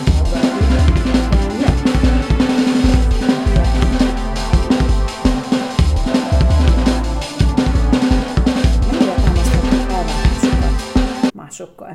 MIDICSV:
0, 0, Header, 1, 5, 480
1, 0, Start_track
1, 0, Key_signature, 0, "minor"
1, 0, Tempo, 357143
1, 95, Time_signature, 4, 2, 24, 8
1, 15194, End_track
2, 0, Start_track
2, 0, Title_t, "Synth texture"
2, 0, Program_c, 0, 99
2, 11622, Note_on_c, 0, 81, 88
2, 15194, Note_off_c, 0, 81, 0
2, 15194, End_track
3, 0, Start_track
3, 0, Title_t, "Analog synth pad"
3, 0, Program_c, 1, 89
3, 0, Note_on_c, 1, 60, 76
3, 95, Note_on_c, 1, 62, 76
3, 95, Note_on_c, 1, 64, 74
3, 95, Note_on_c, 1, 65, 92
3, 1960, Note_off_c, 1, 60, 0
3, 1996, Note_off_c, 1, 64, 0
3, 1996, Note_off_c, 1, 65, 0
3, 2017, Note_on_c, 1, 59, 82
3, 2017, Note_on_c, 1, 61, 75
3, 2017, Note_on_c, 1, 69, 89
3, 3897, Note_off_c, 1, 62, 0
3, 3917, Note_off_c, 1, 61, 0
3, 3917, Note_off_c, 1, 69, 0
3, 3935, Note_on_c, 1, 67, 91
3, 3936, Note_on_c, 1, 57, 83
3, 3936, Note_on_c, 1, 60, 74
3, 7722, Note_off_c, 1, 59, 0
3, 7737, Note_off_c, 1, 67, 0
3, 7738, Note_off_c, 1, 57, 0
3, 7771, Note_on_c, 1, 53, 82
3, 7771, Note_on_c, 1, 64, 87
3, 7773, Note_on_c, 1, 62, 74
3, 9642, Note_off_c, 1, 60, 0
3, 9674, Note_off_c, 1, 53, 0
3, 9674, Note_off_c, 1, 64, 0
3, 9692, Note_on_c, 1, 61, 74
3, 9693, Note_on_c, 1, 57, 80
3, 9693, Note_on_c, 1, 59, 75
3, 11576, Note_off_c, 1, 62, 0
3, 11595, Note_off_c, 1, 59, 0
3, 11595, Note_off_c, 1, 61, 0
3, 11609, Note_on_c, 1, 60, 77
3, 11610, Note_on_c, 1, 67, 93
3, 11611, Note_on_c, 1, 59, 75
3, 15194, Note_off_c, 1, 57, 0
3, 15194, Note_off_c, 1, 59, 0
3, 15194, Note_off_c, 1, 60, 0
3, 15194, Note_off_c, 1, 67, 0
3, 15194, End_track
4, 0, Start_track
4, 0, Title_t, "808-style bass"
4, 0, Program_c, 2, 38
4, 98, Note_on_c, 2, 38, 100
4, 313, Note_off_c, 2, 38, 0
4, 335, Note_on_c, 2, 26, 86
4, 445, Note_off_c, 2, 26, 0
4, 817, Note_on_c, 2, 36, 102
4, 1033, Note_off_c, 2, 36, 0
4, 1055, Note_on_c, 2, 38, 104
4, 1286, Note_on_c, 2, 33, 83
4, 1307, Note_off_c, 2, 38, 0
4, 1992, Note_off_c, 2, 33, 0
4, 2262, Note_on_c, 2, 35, 86
4, 2369, Note_off_c, 2, 35, 0
4, 2734, Note_on_c, 2, 33, 103
4, 2951, Note_off_c, 2, 33, 0
4, 3815, Note_on_c, 2, 30, 97
4, 3922, Note_off_c, 2, 30, 0
4, 3949, Note_on_c, 2, 33, 97
4, 4159, Note_off_c, 2, 33, 0
4, 4174, Note_on_c, 2, 28, 88
4, 4285, Note_off_c, 2, 28, 0
4, 4652, Note_on_c, 2, 31, 102
4, 4870, Note_off_c, 2, 31, 0
4, 4889, Note_on_c, 2, 33, 100
4, 5138, Note_on_c, 2, 28, 82
4, 5158, Note_off_c, 2, 33, 0
4, 6078, Note_off_c, 2, 28, 0
4, 6093, Note_on_c, 2, 28, 87
4, 6204, Note_off_c, 2, 28, 0
4, 6571, Note_on_c, 2, 31, 102
4, 6790, Note_off_c, 2, 31, 0
4, 7054, Note_on_c, 2, 28, 98
4, 7165, Note_off_c, 2, 28, 0
4, 7781, Note_on_c, 2, 38, 100
4, 7995, Note_off_c, 2, 38, 0
4, 8011, Note_on_c, 2, 26, 89
4, 8123, Note_off_c, 2, 26, 0
4, 8492, Note_on_c, 2, 36, 101
4, 8710, Note_off_c, 2, 36, 0
4, 8735, Note_on_c, 2, 38, 104
4, 8972, Note_on_c, 2, 33, 84
4, 8992, Note_off_c, 2, 38, 0
4, 9675, Note_off_c, 2, 33, 0
4, 9952, Note_on_c, 2, 35, 87
4, 10054, Note_off_c, 2, 35, 0
4, 10415, Note_on_c, 2, 33, 103
4, 10632, Note_off_c, 2, 33, 0
4, 10895, Note_on_c, 2, 30, 102
4, 11005, Note_off_c, 2, 30, 0
4, 11615, Note_on_c, 2, 33, 100
4, 11831, Note_off_c, 2, 33, 0
4, 11854, Note_on_c, 2, 28, 88
4, 11965, Note_off_c, 2, 28, 0
4, 12338, Note_on_c, 2, 31, 103
4, 12553, Note_off_c, 2, 31, 0
4, 12574, Note_on_c, 2, 33, 105
4, 12819, Note_on_c, 2, 28, 83
4, 12839, Note_off_c, 2, 33, 0
4, 13758, Note_off_c, 2, 28, 0
4, 13774, Note_on_c, 2, 28, 87
4, 13885, Note_off_c, 2, 28, 0
4, 14254, Note_on_c, 2, 31, 100
4, 14471, Note_off_c, 2, 31, 0
4, 14731, Note_on_c, 2, 28, 98
4, 14843, Note_off_c, 2, 28, 0
4, 15194, End_track
5, 0, Start_track
5, 0, Title_t, "Drums"
5, 87, Note_on_c, 9, 46, 91
5, 99, Note_on_c, 9, 36, 110
5, 217, Note_on_c, 9, 42, 43
5, 221, Note_off_c, 9, 46, 0
5, 233, Note_off_c, 9, 36, 0
5, 337, Note_on_c, 9, 46, 65
5, 351, Note_off_c, 9, 42, 0
5, 467, Note_on_c, 9, 38, 40
5, 471, Note_off_c, 9, 46, 0
5, 576, Note_on_c, 9, 46, 90
5, 581, Note_off_c, 9, 38, 0
5, 581, Note_on_c, 9, 38, 121
5, 693, Note_off_c, 9, 38, 0
5, 693, Note_on_c, 9, 38, 57
5, 710, Note_off_c, 9, 46, 0
5, 819, Note_on_c, 9, 46, 73
5, 828, Note_off_c, 9, 38, 0
5, 938, Note_on_c, 9, 38, 57
5, 953, Note_off_c, 9, 46, 0
5, 1058, Note_on_c, 9, 46, 65
5, 1072, Note_off_c, 9, 38, 0
5, 1185, Note_on_c, 9, 36, 86
5, 1192, Note_off_c, 9, 46, 0
5, 1287, Note_off_c, 9, 36, 0
5, 1287, Note_on_c, 9, 36, 87
5, 1298, Note_on_c, 9, 46, 68
5, 1411, Note_on_c, 9, 38, 56
5, 1421, Note_off_c, 9, 36, 0
5, 1432, Note_off_c, 9, 46, 0
5, 1531, Note_on_c, 9, 46, 85
5, 1534, Note_off_c, 9, 38, 0
5, 1534, Note_on_c, 9, 38, 104
5, 1659, Note_on_c, 9, 42, 48
5, 1665, Note_off_c, 9, 46, 0
5, 1668, Note_off_c, 9, 38, 0
5, 1778, Note_on_c, 9, 46, 74
5, 1781, Note_on_c, 9, 36, 99
5, 1793, Note_off_c, 9, 42, 0
5, 1905, Note_on_c, 9, 42, 44
5, 1913, Note_off_c, 9, 46, 0
5, 1915, Note_off_c, 9, 36, 0
5, 2013, Note_on_c, 9, 46, 60
5, 2039, Note_off_c, 9, 42, 0
5, 2140, Note_on_c, 9, 38, 34
5, 2148, Note_off_c, 9, 46, 0
5, 2240, Note_on_c, 9, 46, 65
5, 2260, Note_on_c, 9, 36, 94
5, 2275, Note_off_c, 9, 38, 0
5, 2374, Note_off_c, 9, 46, 0
5, 2381, Note_on_c, 9, 42, 46
5, 2394, Note_off_c, 9, 36, 0
5, 2491, Note_on_c, 9, 38, 111
5, 2508, Note_on_c, 9, 46, 94
5, 2516, Note_off_c, 9, 42, 0
5, 2616, Note_on_c, 9, 36, 91
5, 2625, Note_off_c, 9, 38, 0
5, 2643, Note_off_c, 9, 46, 0
5, 2731, Note_on_c, 9, 38, 104
5, 2742, Note_on_c, 9, 46, 73
5, 2750, Note_off_c, 9, 36, 0
5, 2859, Note_off_c, 9, 38, 0
5, 2859, Note_on_c, 9, 38, 53
5, 2877, Note_off_c, 9, 46, 0
5, 2983, Note_on_c, 9, 46, 56
5, 2993, Note_off_c, 9, 38, 0
5, 3096, Note_on_c, 9, 36, 81
5, 3118, Note_off_c, 9, 46, 0
5, 3222, Note_on_c, 9, 38, 112
5, 3223, Note_on_c, 9, 46, 73
5, 3230, Note_off_c, 9, 36, 0
5, 3343, Note_off_c, 9, 38, 0
5, 3343, Note_on_c, 9, 38, 110
5, 3349, Note_off_c, 9, 46, 0
5, 3349, Note_on_c, 9, 46, 84
5, 3464, Note_off_c, 9, 46, 0
5, 3464, Note_on_c, 9, 46, 84
5, 3470, Note_off_c, 9, 38, 0
5, 3470, Note_on_c, 9, 38, 108
5, 3581, Note_off_c, 9, 38, 0
5, 3581, Note_on_c, 9, 38, 101
5, 3586, Note_off_c, 9, 46, 0
5, 3586, Note_on_c, 9, 46, 85
5, 3692, Note_off_c, 9, 38, 0
5, 3692, Note_on_c, 9, 38, 97
5, 3694, Note_off_c, 9, 46, 0
5, 3694, Note_on_c, 9, 46, 66
5, 3756, Note_off_c, 9, 46, 0
5, 3756, Note_on_c, 9, 46, 73
5, 3762, Note_off_c, 9, 38, 0
5, 3762, Note_on_c, 9, 38, 88
5, 3818, Note_off_c, 9, 38, 0
5, 3818, Note_on_c, 9, 38, 97
5, 3820, Note_off_c, 9, 46, 0
5, 3820, Note_on_c, 9, 46, 66
5, 3871, Note_off_c, 9, 38, 0
5, 3871, Note_on_c, 9, 38, 89
5, 3880, Note_off_c, 9, 46, 0
5, 3880, Note_on_c, 9, 46, 69
5, 3923, Note_off_c, 9, 46, 0
5, 3923, Note_on_c, 9, 46, 87
5, 3949, Note_on_c, 9, 36, 103
5, 4006, Note_off_c, 9, 38, 0
5, 4058, Note_off_c, 9, 46, 0
5, 4060, Note_on_c, 9, 42, 41
5, 4083, Note_off_c, 9, 36, 0
5, 4175, Note_on_c, 9, 46, 73
5, 4194, Note_off_c, 9, 42, 0
5, 4310, Note_off_c, 9, 46, 0
5, 4311, Note_on_c, 9, 38, 42
5, 4417, Note_off_c, 9, 38, 0
5, 4417, Note_on_c, 9, 38, 125
5, 4423, Note_on_c, 9, 46, 94
5, 4544, Note_off_c, 9, 38, 0
5, 4544, Note_on_c, 9, 38, 52
5, 4557, Note_off_c, 9, 46, 0
5, 4659, Note_on_c, 9, 46, 65
5, 4679, Note_off_c, 9, 38, 0
5, 4785, Note_on_c, 9, 36, 95
5, 4793, Note_off_c, 9, 46, 0
5, 4896, Note_on_c, 9, 46, 81
5, 4919, Note_off_c, 9, 36, 0
5, 5025, Note_on_c, 9, 38, 40
5, 5031, Note_off_c, 9, 46, 0
5, 5123, Note_on_c, 9, 46, 70
5, 5139, Note_on_c, 9, 36, 100
5, 5159, Note_off_c, 9, 38, 0
5, 5257, Note_off_c, 9, 46, 0
5, 5259, Note_on_c, 9, 38, 49
5, 5273, Note_off_c, 9, 36, 0
5, 5367, Note_on_c, 9, 46, 95
5, 5381, Note_off_c, 9, 38, 0
5, 5381, Note_on_c, 9, 38, 127
5, 5499, Note_on_c, 9, 42, 41
5, 5502, Note_off_c, 9, 46, 0
5, 5515, Note_off_c, 9, 38, 0
5, 5602, Note_on_c, 9, 46, 69
5, 5634, Note_off_c, 9, 42, 0
5, 5737, Note_off_c, 9, 46, 0
5, 5855, Note_on_c, 9, 46, 91
5, 5989, Note_off_c, 9, 46, 0
5, 6093, Note_on_c, 9, 36, 89
5, 6097, Note_on_c, 9, 46, 68
5, 6215, Note_on_c, 9, 42, 46
5, 6227, Note_off_c, 9, 36, 0
5, 6231, Note_off_c, 9, 46, 0
5, 6320, Note_on_c, 9, 38, 109
5, 6334, Note_on_c, 9, 46, 87
5, 6350, Note_off_c, 9, 42, 0
5, 6454, Note_on_c, 9, 36, 96
5, 6455, Note_off_c, 9, 38, 0
5, 6468, Note_off_c, 9, 46, 0
5, 6569, Note_on_c, 9, 46, 61
5, 6588, Note_off_c, 9, 36, 0
5, 6703, Note_off_c, 9, 46, 0
5, 6826, Note_on_c, 9, 46, 91
5, 6961, Note_off_c, 9, 46, 0
5, 7056, Note_on_c, 9, 38, 106
5, 7057, Note_on_c, 9, 46, 85
5, 7179, Note_off_c, 9, 38, 0
5, 7179, Note_on_c, 9, 38, 46
5, 7191, Note_off_c, 9, 46, 0
5, 7303, Note_on_c, 9, 46, 64
5, 7313, Note_off_c, 9, 38, 0
5, 7417, Note_off_c, 9, 46, 0
5, 7417, Note_on_c, 9, 38, 99
5, 7417, Note_on_c, 9, 46, 85
5, 7540, Note_off_c, 9, 38, 0
5, 7540, Note_on_c, 9, 38, 54
5, 7551, Note_off_c, 9, 46, 0
5, 7667, Note_on_c, 9, 46, 68
5, 7675, Note_off_c, 9, 38, 0
5, 7776, Note_off_c, 9, 46, 0
5, 7776, Note_on_c, 9, 46, 89
5, 7779, Note_on_c, 9, 36, 114
5, 7902, Note_on_c, 9, 42, 47
5, 7911, Note_off_c, 9, 46, 0
5, 7914, Note_off_c, 9, 36, 0
5, 8013, Note_on_c, 9, 46, 61
5, 8036, Note_off_c, 9, 42, 0
5, 8144, Note_on_c, 9, 38, 43
5, 8147, Note_off_c, 9, 46, 0
5, 8254, Note_off_c, 9, 38, 0
5, 8254, Note_on_c, 9, 38, 119
5, 8257, Note_on_c, 9, 46, 93
5, 8377, Note_off_c, 9, 38, 0
5, 8377, Note_on_c, 9, 38, 54
5, 8391, Note_off_c, 9, 46, 0
5, 8494, Note_on_c, 9, 46, 66
5, 8512, Note_off_c, 9, 38, 0
5, 8612, Note_on_c, 9, 36, 92
5, 8629, Note_off_c, 9, 46, 0
5, 8740, Note_on_c, 9, 46, 83
5, 8746, Note_off_c, 9, 36, 0
5, 8863, Note_on_c, 9, 38, 42
5, 8874, Note_off_c, 9, 46, 0
5, 8973, Note_on_c, 9, 36, 99
5, 8988, Note_on_c, 9, 46, 71
5, 8998, Note_off_c, 9, 38, 0
5, 9097, Note_on_c, 9, 38, 49
5, 9108, Note_off_c, 9, 36, 0
5, 9122, Note_off_c, 9, 46, 0
5, 9217, Note_on_c, 9, 46, 95
5, 9226, Note_off_c, 9, 38, 0
5, 9226, Note_on_c, 9, 38, 111
5, 9338, Note_on_c, 9, 42, 43
5, 9351, Note_off_c, 9, 46, 0
5, 9361, Note_off_c, 9, 38, 0
5, 9458, Note_on_c, 9, 46, 66
5, 9473, Note_off_c, 9, 42, 0
5, 9592, Note_off_c, 9, 46, 0
5, 9695, Note_on_c, 9, 46, 92
5, 9830, Note_off_c, 9, 46, 0
5, 9934, Note_on_c, 9, 46, 72
5, 9953, Note_on_c, 9, 36, 99
5, 10059, Note_on_c, 9, 42, 41
5, 10068, Note_off_c, 9, 46, 0
5, 10087, Note_off_c, 9, 36, 0
5, 10177, Note_on_c, 9, 46, 88
5, 10186, Note_on_c, 9, 38, 120
5, 10193, Note_off_c, 9, 42, 0
5, 10301, Note_on_c, 9, 36, 98
5, 10311, Note_off_c, 9, 46, 0
5, 10320, Note_off_c, 9, 38, 0
5, 10419, Note_on_c, 9, 46, 65
5, 10435, Note_off_c, 9, 36, 0
5, 10553, Note_off_c, 9, 46, 0
5, 10651, Note_on_c, 9, 38, 105
5, 10658, Note_on_c, 9, 46, 75
5, 10774, Note_off_c, 9, 46, 0
5, 10774, Note_on_c, 9, 46, 84
5, 10779, Note_off_c, 9, 38, 0
5, 10779, Note_on_c, 9, 38, 109
5, 10894, Note_off_c, 9, 38, 0
5, 10894, Note_on_c, 9, 38, 102
5, 10898, Note_off_c, 9, 46, 0
5, 10898, Note_on_c, 9, 46, 82
5, 11024, Note_off_c, 9, 38, 0
5, 11024, Note_on_c, 9, 38, 53
5, 11032, Note_off_c, 9, 46, 0
5, 11128, Note_on_c, 9, 46, 61
5, 11159, Note_off_c, 9, 38, 0
5, 11251, Note_on_c, 9, 36, 88
5, 11262, Note_off_c, 9, 46, 0
5, 11375, Note_on_c, 9, 38, 113
5, 11377, Note_on_c, 9, 46, 81
5, 11386, Note_off_c, 9, 36, 0
5, 11498, Note_off_c, 9, 38, 0
5, 11498, Note_on_c, 9, 38, 104
5, 11504, Note_off_c, 9, 46, 0
5, 11504, Note_on_c, 9, 46, 89
5, 11613, Note_on_c, 9, 36, 98
5, 11617, Note_off_c, 9, 46, 0
5, 11617, Note_on_c, 9, 46, 91
5, 11633, Note_off_c, 9, 38, 0
5, 11734, Note_on_c, 9, 42, 42
5, 11747, Note_off_c, 9, 36, 0
5, 11752, Note_off_c, 9, 46, 0
5, 11856, Note_on_c, 9, 46, 61
5, 11868, Note_off_c, 9, 42, 0
5, 11985, Note_on_c, 9, 38, 46
5, 11991, Note_off_c, 9, 46, 0
5, 12101, Note_on_c, 9, 46, 86
5, 12103, Note_off_c, 9, 38, 0
5, 12103, Note_on_c, 9, 38, 127
5, 12223, Note_off_c, 9, 38, 0
5, 12223, Note_on_c, 9, 38, 54
5, 12236, Note_off_c, 9, 46, 0
5, 12339, Note_on_c, 9, 46, 70
5, 12357, Note_off_c, 9, 38, 0
5, 12461, Note_on_c, 9, 36, 95
5, 12474, Note_off_c, 9, 46, 0
5, 12575, Note_on_c, 9, 46, 98
5, 12595, Note_off_c, 9, 36, 0
5, 12704, Note_on_c, 9, 38, 39
5, 12710, Note_off_c, 9, 46, 0
5, 12816, Note_on_c, 9, 46, 62
5, 12819, Note_on_c, 9, 36, 89
5, 12838, Note_off_c, 9, 38, 0
5, 12942, Note_on_c, 9, 38, 57
5, 12951, Note_off_c, 9, 46, 0
5, 12953, Note_off_c, 9, 36, 0
5, 13053, Note_on_c, 9, 46, 88
5, 13064, Note_off_c, 9, 38, 0
5, 13064, Note_on_c, 9, 38, 111
5, 13178, Note_on_c, 9, 42, 44
5, 13187, Note_off_c, 9, 46, 0
5, 13199, Note_off_c, 9, 38, 0
5, 13296, Note_on_c, 9, 46, 69
5, 13313, Note_off_c, 9, 42, 0
5, 13431, Note_off_c, 9, 46, 0
5, 13548, Note_on_c, 9, 46, 88
5, 13682, Note_off_c, 9, 46, 0
5, 13775, Note_on_c, 9, 36, 87
5, 13786, Note_on_c, 9, 46, 73
5, 13905, Note_on_c, 9, 42, 43
5, 13909, Note_off_c, 9, 36, 0
5, 13920, Note_off_c, 9, 46, 0
5, 14017, Note_on_c, 9, 46, 91
5, 14021, Note_on_c, 9, 38, 117
5, 14040, Note_off_c, 9, 42, 0
5, 14147, Note_on_c, 9, 36, 96
5, 14152, Note_off_c, 9, 46, 0
5, 14155, Note_off_c, 9, 38, 0
5, 14266, Note_on_c, 9, 46, 73
5, 14282, Note_off_c, 9, 36, 0
5, 14400, Note_off_c, 9, 46, 0
5, 14500, Note_on_c, 9, 46, 82
5, 14635, Note_off_c, 9, 46, 0
5, 14724, Note_on_c, 9, 38, 100
5, 14740, Note_on_c, 9, 46, 72
5, 14858, Note_off_c, 9, 38, 0
5, 14859, Note_on_c, 9, 38, 55
5, 14874, Note_off_c, 9, 46, 0
5, 14981, Note_on_c, 9, 46, 57
5, 14993, Note_off_c, 9, 38, 0
5, 15096, Note_off_c, 9, 46, 0
5, 15096, Note_on_c, 9, 46, 83
5, 15098, Note_on_c, 9, 38, 108
5, 15194, Note_off_c, 9, 38, 0
5, 15194, Note_off_c, 9, 46, 0
5, 15194, End_track
0, 0, End_of_file